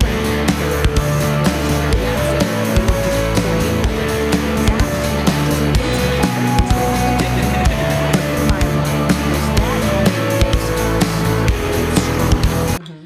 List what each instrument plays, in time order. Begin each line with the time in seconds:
0.00 picked electric bass D2, overdriven electric guitar D3 F3 A3 D4, twelve-string acoustic guitar G#4, ambient pad A4 E5 F5 D6, soft synth lead A4, kick, open hi-hat, tambourine
0.24 overdriven electric guitar A3 D4, twelve-string acoustic guitar A4, open hi-hat, tambourine
0.30 overdriven electric guitar F3
0.47 picked electric bass D2, overdriven electric guitar D3 F3 A3, twelve-string acoustic guitar B4, snare, open hi-hat, tambourine
0.51 overdriven electric guitar D4
0.71 picked electric bass D2, twelve-string acoustic guitar C#5, open hi-hat, tambourine
0.84 kick
0.96 picked electric bass D2, overdriven electric guitar D3 F3 A3 D4, twelve-string acoustic guitar A4, soft synth lead D5, kick, open hi-hat
1.20 picked electric bass D2, overdriven electric guitar F3 A3 D4, twelve-string acoustic guitar A4, open hi-hat, tambourine
1.44 picked electric bass D2, overdriven electric guitar D3 F3 A3, twelve-string acoustic guitar C#5, snare, open hi-hat, tambourine
1.48 overdriven electric guitar D4
1.68 picked electric bass D2, overdriven electric guitar F3 A3 D4, twelve-string acoustic guitar C#5, open hi-hat, tambourine
1.91 picked electric bass A1, overdriven electric guitar A2 E3 A3 C#4, twelve-string acoustic guitar G#4, ambient pad A4 E5 B5 C#6, soft synth lead B4, kick, open hi-hat, tambourine
1.96 overdriven electric guitar E4
2.15 picked electric bass C#2, overdriven electric guitar C#4 E4, twelve-string acoustic guitar A4, soft synth lead D5, open hi-hat, tambourine
2.19 overdriven electric guitar A3
2.40 picked electric bass A2, overdriven electric guitar E3 A3 C#4 E4, twelve-string acoustic guitar B4, snare, open hi-hat, tambourine
2.63 soft synth lead C#5, twelve-string acoustic guitar C#5, open hi-hat, tambourine
2.76 kick
2.87 picked electric bass A1, overdriven electric guitar A2 E3 A3 C#4 E4, twelve-string acoustic guitar A4, kick, open hi-hat
3.02 snare
3.11 overdriven electric guitar C#4 E4, twelve-string acoustic guitar A4, open hi-hat, tambourine
3.15 overdriven electric guitar A3
3.34 picked electric bass A1, overdriven electric guitar A2 E3 A3 C#4 E4, soft synth lead B4, twelve-string acoustic guitar C#5, snare, open hi-hat, tambourine
3.59 picked electric bass E2, overdriven electric guitar A3 C#4 E4, twelve-string acoustic guitar C#5, open hi-hat, tambourine
3.82 picked electric bass D2, overdriven electric guitar D3 F3 A3 D4, twelve-string acoustic guitar G#4, soft synth lead A4, ambient pad F5 D6, kick, open hi-hat, tambourine
4.06 overdriven electric guitar F3 A3 D4, twelve-string acoustic guitar A4, open hi-hat, tambourine
4.30 picked electric bass D2, overdriven electric guitar D3 F3 A3 D4, twelve-string acoustic guitar B4, snare, open hi-hat, tambourine
4.55 picked electric bass D2, twelve-string acoustic guitar C#5, open hi-hat, tambourine
4.68 kick
4.77 picked electric bass D2, overdriven electric guitar D3 F3 A3 D4, twelve-string acoustic guitar A4, soft synth lead D5, kick, open hi-hat, tambourine
4.93 snare
5.03 picked electric bass D2, overdriven electric guitar F3 A3 D4, twelve-string acoustic guitar A4, open hi-hat, tambourine
5.26 picked electric bass D2, overdriven electric guitar D3 F3 A3 D4, twelve-string acoustic guitar C#5, snare, open hi-hat, tambourine
5.50 picked electric bass D2, overdriven electric guitar F3 A3 D4, twelve-string acoustic guitar C#5, open hi-hat, tambourine
5.73 picked electric bass B1, overdriven electric guitar B2 F#3 B3, twelve-string acoustic guitar G#4, soft synth lead B4, ambient pad B4 C#5 F#5 C#6, kick, crash, tambourine
5.77 overdriven electric guitar C#4
5.98 picked electric bass C#2, overdriven electric guitar F#3 B3 C#4, twelve-string acoustic guitar A4, open hi-hat, tambourine
6.19 overdriven electric guitar B2 F#3 B3, picked electric bass B2, twelve-string acoustic guitar B4, soft synth lead G#5, open hi-hat, tambourine
6.23 overdriven electric guitar C#4, snare
6.46 twelve-string acoustic guitar C#5, open hi-hat, tambourine
6.59 kick
6.68 picked electric bass B1, overdriven electric guitar B2 F#3 B3 C#4, twelve-string acoustic guitar B4, soft synth lead F#5, kick, open hi-hat
6.92 overdriven electric guitar F#3 B3 C#4, twelve-string acoustic guitar B4, open hi-hat, tambourine
7.15 picked electric bass B1, overdriven electric guitar B2 F#3 B3, twelve-string acoustic guitar C#5, tambourine
7.19 overdriven electric guitar C#4, snare, open hi-hat
7.39 picked electric bass C#2, overdriven electric guitar F#3 B3 C#4, twelve-string acoustic guitar C#5, soft synth lead F#5, open hi-hat, tambourine
7.63 picked electric bass D2, overdriven electric guitar D3 F3 A3 D4, ambient pad F4 A4 E5 D6, twelve-string acoustic guitar G#4, soft synth lead E5, kick, open hi-hat, tambourine
7.68 overdriven electric guitar F3
7.87 overdriven electric guitar F3 A3 D4, twelve-string acoustic guitar A4, open hi-hat, tambourine
7.91 overdriven electric guitar D4
8.11 picked electric bass D2, overdriven electric guitar D3 F3 A3 D4, twelve-string acoustic guitar B4, snare, open hi-hat, tambourine
8.15 soft synth lead D5
8.37 picked electric bass D2, twelve-string acoustic guitar C#5, open hi-hat, tambourine
8.49 kick
8.60 picked electric bass D2, overdriven electric guitar D3 F3 A3 D4, twelve-string acoustic guitar A4, kick, open hi-hat
8.84 picked electric bass D2, overdriven electric guitar F3 A3 D4, twelve-string acoustic guitar A4, open hi-hat, tambourine
9.08 picked electric bass D2, overdriven electric guitar D3 F3 A3 D4, twelve-string acoustic guitar C#5, snare, open hi-hat, tambourine
9.31 picked electric bass D2, overdriven electric guitar A3 D4, twelve-string acoustic guitar C#5, open hi-hat, tambourine
9.35 overdriven electric guitar F3
9.56 picked electric bass A1, overdriven electric guitar A2 E3 A3 C#4 E4, twelve-string acoustic guitar G#4, ambient pad B4 A5 C#6, soft synth lead B4, kick, open hi-hat, tambourine
9.80 picked electric bass C#2, overdriven electric guitar A3 C#4 E4, twelve-string acoustic guitar A4, soft synth lead D5, open hi-hat, tambourine
10.04 picked electric bass A2, overdriven electric guitar E3 A3 C#4 E4, twelve-string acoustic guitar B4, soft synth lead C#5, snare, open hi-hat, tambourine
10.29 twelve-string acoustic guitar C#5, open hi-hat, tambourine
10.41 kick
10.52 picked electric bass A1, overdriven electric guitar A2 E3 A3 C#4 E4, twelve-string acoustic guitar A4, soft synth lead B4, kick, open hi-hat
10.76 overdriven electric guitar A3 C#4 E4, twelve-string acoustic guitar A4, open hi-hat, tambourine
10.99 picked electric bass A1, overdriven electric guitar A2 E3 A3 E4, soft synth lead A4, twelve-string acoustic guitar C#5, snare, open hi-hat, tambourine
11.04 overdriven electric guitar C#4 E4
11.24 picked electric bass A1, overdriven electric guitar A3 C#4 E4, twelve-string acoustic guitar C#5, open hi-hat, tambourine
11.47 picked electric bass E1, overdriven electric guitar E2 B2 E3 B3 D4, twelve-string acoustic guitar G#4, soft synth lead G#4, ambient pad E5 G#5 D6, kick, open hi-hat, tambourine
11.51 overdriven electric guitar G#4
11.71 overdriven electric guitar B3 D4 G#4, twelve-string acoustic guitar A4, open hi-hat, tambourine
11.96 picked electric bass E1, overdriven electric guitar E3 B3 D4, twelve-string acoustic guitar B4, snare, open hi-hat, tambourine
12.00 overdriven electric guitar G#4
12.19 picked electric bass E1, twelve-string acoustic guitar C#5, open hi-hat, tambourine
12.32 kick
12.42 picked electric bass E1, overdriven electric guitar E3 B3 D4 G#4, twelve-string acoustic guitar B4, kick, open hi-hat, tambourine
12.67 picked electric bass E1, overdriven electric guitar B3 D4 G#4, twelve-string acoustic guitar B4, open hi-hat, tambourine